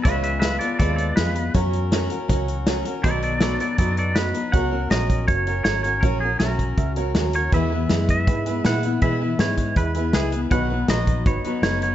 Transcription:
<<
  \new Staff \with { instrumentName = "Clean electric guitar" } { \time 4/4 \key fis \mixolydian \tempo 4 = 160 <b' e''>8 <b' e''>8 <b' e''>8 <a' d''>8 <a' d''>8 <a' d''>8 b'4 | r1 | <a' d''>8 <a' d''>8 <a' d''>8 <a' d''>8 <a' d''>8 <a' d''>8 b'4 | fis''4 dis''4 cis''4 cis''8 cis''8 |
ais'8 gis'8 ais'4. r4 cis''8 | e''4. e''4. fis''4 | e''4 cis''4 b'4 gis'8. r16 | fis''4 dis''4 cis''4 cis''8 cis''8 | }
  \new Staff \with { instrumentName = "Honky-tonk piano" } { \time 4/4 \key fis \mixolydian <eis' b' cis''>8 r8 <eis' b' dis''>8 r8 <eis' b' cis''>8 r8 <eis' b' dis''>8 r8 | <fis' ais' cis''>8 r8 <fis' ais' cis''>8 r8 <fis' ais' cis''>8 r8 <fis' ais' cis''>8 r8 | <fis' b' dis''>8 r8 <fis' b' cis''>8 r8 <fis' b' dis''>8 r8 <fis' b' dis''>8 r8 | <fis' ais' cis''>8 r8 <fis' ais' cis''>8 r8 <fis' ais' cis''>8 <fis' ais' cis''>8 <fis' ais' cis''>8 r8 |
<fis' ais' cis''>8 r8 <fis' ais' e''>8 r8 <fis' ais' e''>8 <fis' ais' cis''>8 <fis' ais' cis''>8 r8 | <e' gis' b'>8 r8 <e' gis' b'>8 r8 <e' gis' b'>8 <e' gis' b'>8 <e' gis' b'>8 r8 | <e' gis' b'>8 r8 <e' gis' b'>8 r8 <e' gis' b'>8 <e' gis' b'>8 <e' gis' b'>8 r8 | <dis' fis' b'>8 r8 <dis' fis' b'>8 r8 <dis' fis' b'>8 <dis' fis' b'>8 <dis' fis' b'>8 r8 | }
  \new Staff \with { instrumentName = "Steel-string acoustic guitar" } { \time 4/4 \key fis \mixolydian <cis gis b eis' b'>4 <gis b eis' b'>8 <b eis' b'>8 <gis b eis' b'>4 <gis b eis' b'>8 <b eis' b'>8 | <fis cis' fis' ais'>4 <fis cis' fis' ais'>8 <cis' fis' ais'>8 <fis cis' fis' ais'>4 <fis cis' fis' ais'>8 <cis' fis' ais'>8 | <b, dis fis b dis' b'>4 <fis b dis' b'>8 <fis b dis' b'>8 <fis b dis' b'>4 <fis b dis' b'>8 <fis b dis' b'>8 | <fis cis' fis' ais'>8 <cis' fis' ais'>8 <fis cis' fis' ais'>4. <cis' fis' ais'>8 <fis cis' fis' ais'>8 <cis' fis' ais'>8 |
<fis cis' fis' ais'>8 <cis' fis' ais'>8 <fis cis' fis' ais'>4. <cis' fis' ais'>8 <fis cis' fis' ais'>8 <cis' fis' ais'>8 | <e gis b e' b'>8 <b e' b'>8 <gis b e' b'>4. <b e' b'>8 <gis b e' b'>8 <b e' b'>8 | <e gis b e' b'>8 <b e' b'>8 <gis b e' b'>4. <b e' b'>8 <gis b e' b'>8 <b e' b'>8 | <b, dis fis b dis' b'>8 <fis b dis' b'>8 <fis b dis' b'>4. <fis b dis' b'>8 <fis b dis' b'>8 <fis b dis' b'>8 | }
  \new Staff \with { instrumentName = "Fingered electric bass" } { \clef bass \time 4/4 \key fis \mixolydian cis,2 dis,4 eis,4 | fis,2 cis,2 | b,,2 fis,2 | cis,4 ais,,4 fis,,4 gis,,4 |
ais,,4 b,,4 cis,4 dis,4 | e,4 fis,4 gis,4 ais,4 | b,4 gis,4 e,4 cis,4 | b,,4 ais,,4 gis,,8 r8 fis,,4 | }
  \new DrumStaff \with { instrumentName = "Drums" } \drummode { \time 4/4 <hh bd>8 hh8 <hh sn>8 hh8 <hh bd>8 hh8 <hh sn>8 hh8 | <hh bd>8 hh8 <hh sn>8 hh8 <hh bd>8 hh8 <hh sn>8 hh8 | <hh bd>8 hh8 <hh sn>8 hh8 <hh bd>8 hh8 <hh sn>8 hh8 | <hh bd>4 <hh sn>8 <hh bd>8 <hh bd>8 hh8 <hh sn>8 hh8 |
<hh bd>4 <hh sn>8 <hh bd>8 <hh bd>8 hh8 <hh sn>8 hh8 | <hh bd>4 <hh sn>8 <hh bd>8 <hh bd>8 hh8 <hh sn>8 hh8 | <hh bd>4 <hh sn>8 <hh bd>8 <hh bd>8 hh8 <hh sn>8 hh8 | <hh bd>4 <hh sn>8 <hh bd>8 <hh bd>8 hh8 <hh sn>8 hh8 | }
>>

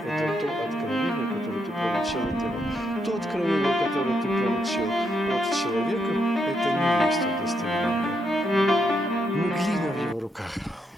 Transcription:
\new Staff \with { instrumentName = "Viola" } { \time 4/4 \key ees \major \tempo 4 = 72 ees16 aes'16 f'16 bes16 c'16 bes16 aes16 g16 f16 ees'16 c'16 bes16 c'16 bes16 aes16 f16 | g16 f'16 d'16 bes16 g16 bes16 ees'16 f'16 g16 f'16 d'16 bes16 g16 bes16 ees'16 f'16 | f16 ees'16 c'16 bes16 f16 bes16 d'16 ees'16 g16 f'16 d'16 bes16 g16 f16 ees16 d16 | }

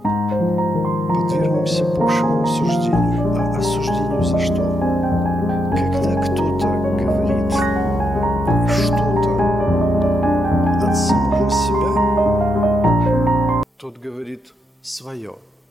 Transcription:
<<
  \new Staff \with { instrumentName = "Grand piano" } { \time 3/4 \key aes \major \tempo 4 = 66 << { r2 <f'' bes'' c''' ees'''>4 | r2. | r2 <des''' ges''' bes'''>4 | r2. |
r2. | } \\ { bes''16 c''16 bes''16 c'''16 bes''16 c''16 des''16 c''16 bes''16 aes''16 bes''16 f''16 | aes''16 d''16 aes''16 bes''16 aes''16 d''16 ees''16 d''16 aes''16 g''16 aes''16 g''16 | aes''16 des''16 aes''16 bes''16 aes''16 des''16 ees''16 des''16 aes''16 ges''16 aes''16 bes''16 | aes''16 d''16 aes''16 bes''16 aes''16 d''16 ees''16 d''16 aes''16 g''16 aes''16 g''16 |
bes''16 ees''16 bes''16 c'''16 bes''16 ees''16 f''16 ees''16 bes''16 c''16 bes''16 c'''16 | } >> }
  \new Staff \with { instrumentName = "Grand piano" } { \clef bass \time 3/4 \key aes \major \tuplet 3/2 { aes,8 f8 ees8 f8 ees8 f8 bes8 ees8 f8 } | \tuplet 3/2 { bes,,8 aes8 g8 aes8 f,8 aes8 c'8 f,8 aes8 } | \tuplet 3/2 { ges,,8 aes8 ges8 aes8 des,8 aes8 des'8 des,8 aes8 } | \tuplet 3/2 { bes,,8 aes8 g8 aes8 f,8 aes8 d'8 f,8 aes8 } |
\tuplet 3/2 { des,8 aes8 g8 aes8 aes,8 aes8 bes,,8 c'4 } | }
>>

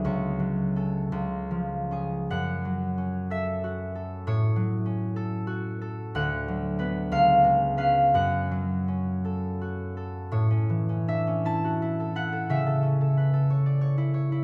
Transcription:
\new Staff \with { instrumentName = "Harp" } { \time 6/8 \key fis \minor \tempo 4. = 59 << { <cis'' fis''>2. | fis''4. e''4. | cis''2. | fis''4. eis''4 eis''8 |
fis''2. | \key a \major cis''4 e''8 a''4 fis''8 | e''2. | } \\ { <cis, fis fis'>8 fis8 <cis' a'>8 cis,8 eis8 <cis' gis'>8 | fis,8 fis8 cis'8 a'8 fis'8 a'8 | a,8 fis8 cis'8 a'8 fis'8 a'8 | d,8 fis8 <b b'>8 cis,8 gis8 <cis' b'>8 |
fis,8 fis8 cis'8 a'8 fis'8 a'8 | a,16 cis'16 e16 cis'16 d'16 cis'16 e'16 fis'16 e'16 a'16 e'16 a'16 | cis16 a'16 cis'16 a'16 b'16 a'16 cis''16 d''16 cis''16 e'16 cis''16 e'16 | } >> }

